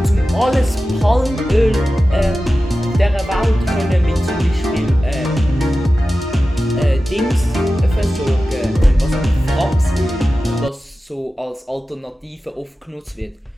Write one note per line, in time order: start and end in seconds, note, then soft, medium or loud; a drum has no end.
0.00 0.18 F2 medium
0.00 0.14 A3 loud
0.00 0.14 D#4 medium
0.00 0.14 F4 medium
0.00 0.14 G4 loud
0.00 1.00 G4 medium
0.00 1.00 D#5 medium
0.00 1.00 A5 medium
0.04 kick loud
0.04 closed hi-hat medium
0.17 0.26 F1 medium
0.17 0.28 A3 medium
0.17 0.28 D#4 medium
0.17 0.28 F4 medium
0.17 0.28 C5 loud
0.28 0.38 F2 medium
0.28 open hi-hat loud
0.41 snare soft
0.41 closed hi-hat medium
0.53 0.98 A3 medium
0.53 0.98 D#4 medium
0.53 0.99 F4 medium
0.53 0.99 G4 medium
0.53 kick loud
0.53 snare loud
0.53 closed hi-hat medium
0.77 muted fingered electric bass stroke soft
0.77 open hi-hat loud
0.89 0.98 A2 medium
0.89 closed hi-hat medium
1.01 1.11 C2 loud
1.01 1.73 D#3 medium
1.01 1.12 C4 medium
1.01 1.13 D4 medium
1.01 1.13 D#4 medium
1.01 1.13 A#4 medium
1.01 1.73 D5 medium
1.01 3.65 C6 medium
1.01 kick loud
1.01 closed hi-hat medium
1.25 open hi-hat loud
1.37 1.71 C4 medium
1.37 1.71 D4 medium
1.37 1.71 D#4 medium
1.37 1.71 A#4 medium
1.37 closed hi-hat soft
1.50 kick loud
1.50 snare loud
1.50 closed hi-hat medium
1.62 1.71 C3 loud
1.73 1.92 C#2 medium
1.73 2.07 C#4 loud
1.73 2.07 D#4 medium
1.73 2.94 F4 medium
1.73 2.08 F4 medium
1.73 2.08 A#4 loud
1.73 2.94 D#5 medium
1.73 open hi-hat loud
1.86 closed hi-hat medium
1.98 2.30 F2 loud
1.98 kick loud
1.98 closed hi-hat medium
2.10 2.21 C#4 medium
2.10 2.21 D#4 medium
2.10 2.21 F4 medium
2.10 2.21 D#5 medium
2.22 open hi-hat loud
2.35 muted fingered electric bass stroke soft
2.35 closed hi-hat medium
2.46 2.56 C#3 medium
2.46 2.92 C#4 medium
2.46 2.92 D#4 medium
2.46 2.92 F4 medium
2.46 2.92 A#4 medium
2.46 kick loud
2.46 snare loud
2.46 open hi-hat medium
2.70 2.89 A#2 medium
2.70 open hi-hat loud
2.83 closed hi-hat medium
2.94 3.04 A#1 loud
2.94 3.06 A#3 medium
2.94 3.06 D4 medium
2.94 3.06 F4 medium
2.94 3.67 A4 medium
2.94 3.06 A4 medium
2.94 3.67 D5 medium
2.94 kick loud
2.94 closed hi-hat medium
3.19 open hi-hat loud
3.31 3.64 A#3 medium
3.31 3.65 D4 medium
3.31 3.65 F4 medium
3.31 3.65 A4 medium
3.31 closed hi-hat medium
3.43 kick loud
3.43 snare loud
3.43 closed hi-hat medium
3.55 3.64 A#2 loud
3.67 4.05 F2 medium
3.67 4.01 A3 loud
3.67 4.01 D#4 medium
3.67 4.01 F4 medium
3.67 4.87 G4 medium
3.67 4.01 G4 loud
3.67 4.87 D#5 medium
3.67 4.87 A5 medium
3.67 open hi-hat loud
3.80 open hi-hat medium
3.91 kick loud
3.91 closed hi-hat medium
4.03 4.13 F1 medium
4.03 4.14 A3 medium
4.03 4.15 D#4 medium
4.03 4.15 F4 medium
4.03 4.15 C5 medium
4.15 4.25 F2 loud
4.15 open hi-hat loud
4.28 4.61 A3 medium
4.28 4.61 D#4 medium
4.28 4.61 F4 medium
4.28 4.61 G4 loud
4.28 snare soft
4.28 closed hi-hat soft
4.40 kick loud
4.40 snare loud
4.40 closed hi-hat medium
4.64 4.75 A3 medium
4.64 4.76 D#4 medium
4.64 4.76 F4 medium
4.64 4.76 G4 loud
4.64 muted fingered electric bass stroke soft
4.64 open hi-hat loud
4.76 4.85 A2 medium
4.76 closed hi-hat medium
4.88 4.98 C2 loud
4.88 5.60 D#3 medium
4.88 5.00 C4 medium
4.88 5.00 D4 medium
4.88 5.00 D#4 medium
4.88 5.00 A#4 medium
4.88 5.60 D5 medium
4.88 6.80 A#5 medium
4.88 kick loud
4.88 closed hi-hat medium
5.13 open hi-hat loud
5.13 ride medium
5.25 5.58 C4 medium
5.25 5.58 D4 medium
5.25 5.58 D#4 medium
5.25 5.58 A#4 medium
5.25 closed hi-hat medium
5.37 kick loud
5.37 snare loud
5.37 closed hi-hat medium
5.49 5.58 C3 loud
5.60 5.79 C#2 medium
5.60 5.94 C#4 loud
5.60 5.94 D#4 medium
5.60 6.81 F4 medium
5.60 5.95 F4 medium
5.60 5.95 A#4 loud
5.60 6.80 D#5 medium
5.60 open hi-hat loud
5.60 ride medium
5.73 closed hi-hat soft
5.85 6.17 F2 medium
5.85 kick loud
5.85 closed hi-hat medium
5.97 6.08 C#4 medium
5.97 6.08 D#4 medium
5.97 6.08 F4 medium
5.97 6.08 D#5 loud
6.09 open hi-hat loud
6.09 ride medium
6.22 muted fingered electric bass stroke soft
6.22 closed hi-hat soft
6.33 6.43 C#3 medium
6.33 6.79 C#4 medium
6.33 6.79 D#4 medium
6.33 6.79 F4 medium
6.33 6.79 A#4 medium
6.33 kick loud
6.33 snare loud
6.33 open hi-hat medium
6.58 6.76 A#2 medium
6.58 open hi-hat loud
6.58 ride medium
6.70 closed hi-hat medium
6.81 6.91 A#1 loud
6.81 6.93 A#3 medium
6.81 6.93 D4 medium
6.81 6.93 F4 medium
6.81 7.54 A4 medium
6.81 6.93 A4 medium
6.81 7.54 D5 medium
6.81 kick loud
6.81 closed hi-hat medium
7.06 open hi-hat loud
7.06 ride medium
7.18 7.52 A#3 medium
7.18 7.52 D4 medium
7.18 7.52 F4 medium
7.18 7.52 A4 medium
7.18 closed hi-hat medium
7.30 kick loud
7.30 snare loud
7.30 closed hi-hat medium
7.43 7.52 A#2 loud
7.54 7.93 F2 medium
7.54 7.88 A3 loud
7.54 7.88 D#4 medium
7.54 7.88 F4 medium
7.54 8.74 G4 medium
7.54 7.88 G4 loud
7.54 8.74 D#5 medium
7.54 8.74 A5 medium
7.54 open hi-hat loud
7.54 ride medium
7.67 closed hi-hat medium
7.79 kick loud
7.79 closed hi-hat medium
7.91 8.00 F1 medium
7.91 8.02 A3 medium
7.91 8.02 D#4 medium
7.91 8.02 F4 medium
7.91 8.02 C5 loud
8.03 8.12 F2 medium
8.03 open hi-hat loud
8.03 ride medium
8.15 snare soft
8.15 closed hi-hat medium
8.27 8.72 A3 medium
8.27 8.73 D#4 medium
8.27 8.73 F4 medium
8.27 8.73 G4 medium
8.27 kick medium
8.27 snare loud
8.27 closed hi-hat medium
8.51 muted fingered electric bass stroke soft
8.51 open hi-hat loud
8.51 ride medium
8.64 8.73 A2 medium
8.64 closed hi-hat medium
8.75 8.85 C2 loud
8.75 9.47 D#3 medium
8.75 8.87 C4 medium
8.75 8.87 D4 medium
8.75 8.87 D#4 medium
8.75 8.87 A#4 medium
8.75 9.47 D5 medium
8.75 10.67 A#5 medium
8.75 kick loud
8.75 closed hi-hat medium
9.00 open hi-hat loud
9.00 ride medium
9.12 9.45 C4 medium
9.12 9.45 D4 medium
9.12 9.45 D#4 medium
9.12 9.46 A#4 medium
9.12 closed hi-hat medium
9.24 kick loud
9.24 snare loud
9.24 closed hi-hat medium
9.36 9.45 C3 loud
9.47 9.67 C#2 medium
9.47 9.81 C#4 loud
9.47 9.82 D#4 medium
9.47 9.82 F4 medium
9.47 10.68 F4 medium
9.47 9.82 A#4 loud
9.47 10.68 D#5 medium
9.47 open hi-hat loud
9.47 ride medium
9.61 closed hi-hat medium
9.72 10.04 F2 loud
9.72 kick loud
9.72 closed hi-hat medium
9.84 9.95 C#4 medium
9.84 9.95 D#4 medium
9.84 9.96 F4 medium
9.84 9.96 D#5 loud
9.96 open hi-hat loud
9.96 ride medium
10.09 muted fingered electric bass stroke soft
10.09 closed hi-hat medium
10.20 10.30 C#3 medium
10.20 10.66 C#4 medium
10.20 10.66 D#4 medium
10.20 10.66 F4 medium
10.20 10.66 A#4 medium
10.20 kick loud
10.20 snare loud
10.20 open hi-hat medium
10.45 10.63 A#2 medium
10.45 open hi-hat loud
10.45 ride medium
10.57 closed hi-hat medium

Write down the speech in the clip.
Zum alles Palmöl ähm, auf dieser Welt können mit zum Beispiel äh, äh, Dings versorgen. Ähm, was habe ich? Rapsöl, Ja. was so als Alternative oft genutzt wird.